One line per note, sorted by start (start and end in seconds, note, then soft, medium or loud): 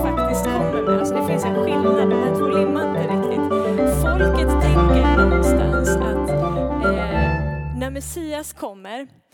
0.00 0.30 B1 medium
0.00 0.27 D4 medium
0.00 0.21 D4 medium
0.00 0.13 E4 medium
0.17 0.28 B3 medium
0.17 0.35 B4 medium
0.17 0.35 E5 medium
0.17 0.23 E6 medium
0.31 0.41 F#3 medium
0.31 0.49 B4 medium
0.31 0.49 D5 medium
0.44 3.63 G2 medium
0.44 0.55 B3 loud
0.44 0.63 E4 medium
0.44 3.60 G4 medium
0.44 0.63 B4 loud
0.59 0.69 E3 medium
0.59 0.77 D5 medium
0.73 0.91 D4 medium
0.73 0.91 A4 medium
0.73 0.79 D6 medium
0.87 0.97 G3 medium
0.87 1.05 G4 medium
0.87 1.05 D5 medium
0.87 0.93 E6 medium
1.01 1.19 D4 medium
1.01 1.19 G5 medium
1.14 1.25 D4 medium
1.14 1.32 A4 medium
1.28 1.39 E3 medium
1.28 1.46 B4 medium
1.28 1.46 D5 medium
1.28 1.34 E5 medium
1.42 1.52 G3 medium
1.42 1.60 G4 medium
1.42 1.60 D5 medium
1.42 1.48 B5 medium
1.55 1.66 B3 medium
1.55 1.74 A4 medium
1.55 1.74 D5 medium
1.70 1.80 D4 medium
1.70 1.88 D4 medium
1.83 1.94 A3 medium
1.83 2.02 G4 medium
1.83 2.02 D5 medium
1.83 1.90 D6 medium
1.97 2.08 G3 medium
1.97 2.16 A4 medium
1.97 2.04 E5 medium
2.11 2.22 B3 medium
2.11 2.30 E4 medium
2.11 2.29 B4 medium
2.26 2.36 E3 medium
2.26 2.44 D5 medium
2.39 2.57 D4 medium
2.39 2.57 A4 medium
2.39 2.46 D6 medium
2.53 2.64 G3 medium
2.53 2.71 G4 medium
2.53 2.71 D5 medium
2.53 2.59 E6 medium
2.66 2.85 D4 medium
2.66 2.85 G5 medium
2.81 2.91 D4 medium
2.81 2.99 A4 medium
2.95 3.05 E3 medium
2.95 3.13 B4 medium
2.95 3.13 D5 medium
2.95 3.01 E5 medium
3.09 3.19 G3 medium
3.09 3.27 G4 medium
3.09 3.27 D5 medium
3.09 3.15 B5 medium
3.23 3.33 B3 medium
3.23 3.41 A4 medium
3.23 3.41 D5 medium
3.36 3.47 D4 medium
3.36 3.55 D4 medium
3.50 3.61 A3 medium
3.50 3.69 G4 medium
3.50 3.69 D5 medium
3.50 3.56 D6 medium
3.64 3.75 G3 medium
3.64 3.82 A4 medium
3.64 3.70 E5 medium
3.78 6.96 C2 medium
3.78 3.89 C4 medium
3.78 3.96 D4 medium
3.78 6.93 F4 medium
3.78 3.96 D5 medium
3.92 4.03 D3 medium
3.92 4.10 D5 medium
4.06 4.24 C4 medium
4.06 4.24 C5 medium
4.06 4.12 F6 medium
4.19 4.30 F3 medium
4.19 4.38 G4 medium
4.19 4.38 D5 medium
4.19 4.26 G6 medium
4.33 4.52 C4 medium
4.33 4.52 C6 medium
4.47 4.58 D4 medium
4.47 4.66 G4 medium
4.61 4.72 D3 medium
4.61 4.80 D5 medium
4.61 4.67 F5 medium
4.75 4.86 F3 medium
4.75 4.94 F4 loud
4.75 4.93 F5 medium
4.75 4.81 D6 loud
4.89 5.00 C4 medium
4.89 5.07 C5 medium
4.89 5.07 D5 medium
5.03 5.21 C4 medium
5.03 5.14 D4 loud
5.17 5.27 G3 medium
5.17 5.35 G4 medium
5.17 5.35 D5 loud
5.17 5.23 F6 medium
5.31 5.41 F3 medium
5.31 5.49 G4 medium
5.31 5.49 C5 medium
5.31 5.37 F5 medium
5.44 5.55 C4 medium
5.44 5.63 D4 medium
5.44 5.63 D5 medium
5.59 5.69 D3 medium
5.59 5.77 D5 medium
5.72 5.91 C4 medium
5.72 5.91 C5 medium
5.72 5.79 F6 medium
5.86 5.97 F3 medium
5.86 6.05 G4 medium
5.86 6.05 D5 medium
5.86 5.93 G6 medium
6.00 6.18 C4 medium
6.00 6.18 C6 medium
6.14 6.25 D4 medium
6.14 6.32 G4 medium
6.28 6.39 D3 medium
6.28 6.46 D5 medium
6.28 6.34 F5 medium
6.41 6.52 F3 medium
6.41 6.60 F4 medium
6.41 6.60 F5 medium
6.41 6.48 D6 medium
6.56 6.66 C4 medium
6.56 6.74 C5 medium
6.56 6.74 D5 medium
6.70 6.88 C4 medium
6.70 6.80 D4 medium
6.83 6.94 G3 medium
6.83 7.02 G4 medium
6.83 7.02 D5 medium
6.83 6.90 F6 medium
6.97 7.08 F3 medium
6.97 7.16 G4 medium
6.97 7.15 C5 medium
6.97 7.03 F5 medium
7.11 7.37 D2 medium
7.11 7.37 E3 medium
7.11 7.37 E4 medium
7.11 7.37 D5 medium
7.11 7.37 A5 medium